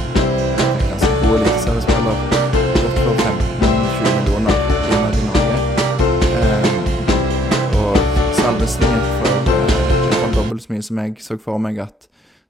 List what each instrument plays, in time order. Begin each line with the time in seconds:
Already playing: tonewheel organ F3 A3 C4 F4
0.04 upright bass B1
0.14 upright bass C2, tonewheel organ E3 G3 E4, grand piano G3 C4 E4 G4 C5, saxophone section E4 G4 C5, kick, snare, ride, tambourine
0.37 ride, muted conga
0.58 upright bass C3, clean electric guitar E4 G4 C5, snare, clap, ride, tambourine, high conga
0.80 upright bass G1, kick, ride, tambourine
1.01 upright bass C2, tonewheel organ F#3 A3 D4 F#4, grand piano A3 D4 F#4 A4 D5, saxophone section F#4 A4 D5, kick, snare, ride, muted conga
1.22 grand piano A3 D4 F#4 A4 D5, kick, ride, tambourine, muted conga
1.34 upright bass D2, snare, ride
1.44 upright bass A#1, clean electric guitar F#4 A4 D5, snare, clap, ride, tambourine, high conga
1.56 ride, high conga
1.67 upright bass B1, kick, ride, tambourine
1.87 upright bass C2, tonewheel organ G3 A#3 G4, grand piano A#3 D4 G4 A#4 C5, saxophone section G4 A#4 D5, kick, snare, ride, tambourine
1.94 grand piano D5
2.10 ride, tambourine, muted conga
2.31 upright bass C3, clean electric guitar G4 A#4 D5, snare, clap, ride, tambourine, high conga
2.53 upright bass C2, tonewheel organ F3 A3 C4 F4, grand piano A3 C4 F4 A4 C5, saxophone section F4 A4 C5, kick, ride, tambourine
2.75 upright bass C2, kick, snare, ride, muted conga
2.96 upright bass C3, grand piano A3 C4 F4 A4 C5, kick, ride, tambourine, muted conga
3.07 ride
3.18 upright bass C2, clean electric guitar F4 A4 C5, snare, clap, ride, tambourine, high conga
3.29 ride, high conga
3.40 upright bass A#1, kick, ride, tambourine
3.50 upright bass B1
3.61 upright bass C2, tonewheel organ E3 G3 E4, grand piano G3 C4 E4 G4 B4, saxophone section G4 C5 E5, kick, snare, ride, tambourine
3.67 grand piano C5
3.83 ride, tambourine, muted conga
4.04 upright bass C3, clean electric guitar E4 G4 C5, snare, clap, ride, tambourine, high conga
4.26 upright bass G1, kick, ride, tambourine
4.47 upright bass C2, tonewheel organ F#3 A3 D4 F#4, grand piano A3 D4 F#4 A4 D5, saxophone section F#4 A4 D5, kick, snare, ride, tambourine, muted conga
4.69 grand piano A3 D4 F#4 A4 D5, kick, ride, tambourine, muted conga
4.80 upright bass D2, snare, ride
4.91 upright bass A#1, clean electric guitar F#4 A4 D5, snare, clap, ride, tambourine, high conga
5.03 ride, high conga
5.13 upright bass B1, kick, ride, tambourine
5.34 upright bass C2, tonewheel organ G3 A#3 G4, grand piano A#3 D4 G4 A#4 D5, saxophone section G4 A#4 D5, kick, snare, ride, tambourine
5.56 ride, muted conga
5.77 upright bass C3, clean electric guitar G4 A#4 D5, snare, clap, ride, tambourine, high conga
5.98 upright bass C2, tonewheel organ F3 A3 C4 F4, grand piano A3 C4 F4 A4 C5, saxophone section F4 A4 C5, kick, ride, tambourine
6.21 upright bass C2, kick, snare, ride, tambourine, muted conga
6.42 upright bass C3, grand piano A3 C4 F4 A4 C5, kick, ride, tambourine, muted conga
6.53 ride
6.64 clean electric guitar F4 A4 C5, snare, clap, ride, tambourine, high conga
6.76 ride, high conga
6.86 upright bass C2, kick, ride, tambourine
6.98 upright bass C2
7.07 upright bass C2, tonewheel organ E3 G3 E4, grand piano G3 C4 E4 G4 C5, saxophone section E4 G4 C5, kick, snare, ride, tambourine
7.30 ride, tambourine, muted conga
7.51 upright bass C3, clean electric guitar E4 G4 C5, snare, clap, ride, tambourine, high conga
7.73 upright bass G1, kick, ride, tambourine
7.94 upright bass C2, tonewheel organ F#3 A3 D4 F#4, grand piano A3 D4 F#4 A4 D5, saxophone section F#4 A4 D5, kick, snare, ride, tambourine, muted conga
8.15 grand piano A3 D4 F#4 A4 D5, kick, ride, tambourine, muted conga
8.27 upright bass D2, ride
8.38 upright bass A#1, clean electric guitar F#4 A4 D5, snare, clap, ride, tambourine, high conga
8.49 ride, high conga
8.59 upright bass B1, kick, ride, tambourine
8.81 upright bass C2, tonewheel organ G3 A#3 G4, grand piano A#3 D4 G4 A#4 D5, saxophone section D4 G4 A#4, kick, snare, ride, tambourine
9.03 ride, tambourine, muted conga
9.25 upright bass C3, clean electric guitar G4 A#4 D5, snare, clap, ride, tambourine, high conga
9.46 upright bass C2, tonewheel organ F3 A3 C4 F4, grand piano A3 C4 F4 A4 C5, saxophone section F4 A4 C5, kick, ride, tambourine
9.68 upright bass C2, kick, snare, ride, tambourine, muted conga
9.90 upright bass C3, grand piano A3 C4 F4 A4 C5, kick, ride, tambourine, muted conga
10.01 snare, ride
10.11 upright bass C2, clean electric guitar F4 A4 C5, snare, clap, ride, tambourine, high conga
10.22 ride, high conga
10.33 upright bass A#1, kick, ride, tambourine
10.44 upright bass B1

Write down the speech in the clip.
ja, okay, ganske god eliteseriespiller gått for 15-20 millioner innad i Norge. Um, og Salvesen gikk for uh, iallfall dobbelt så mye som jeg så for meg at,